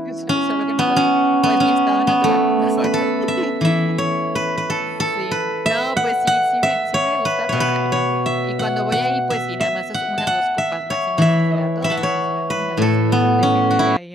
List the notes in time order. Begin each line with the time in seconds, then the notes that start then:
Already playing: E3 B3 C#4 E4 F#4
0.29 C#4
0.79 B3
0.96 C#4
1.43 B3
1.60 C#4
2.07 B3
2.24 A3
2.84 B4
2.94 A4
3.28 E5
3.61 E3 E5
3.98 C#5
4.35 B4
4.58 B4
4.70 A4
5.00 A4
5.31 B4
5.66 E5
5.97 F#5
6.27 F#5
6.63 E5
6.94 C#5
7.25 B4
7.49 B2 C#5
7.60 B4
7.92 C#5
8.26 E5
8.59 F#5
8.92 F#5
9.30 E5
9.61 E5
9.94 F#5
10.18 A5
10.27 F#5
10.58 E5
10.90 C#5
11.18 E3 E5
11.62 C#5
11.82 E5 B5 C#6
11.90 F#5 A5
11.97 E5
12.03 C#5
12.50 B4
12.77 A2
12.82 A4
13.12 B3
13.43 C#4
13.71 F#4
13.79 E4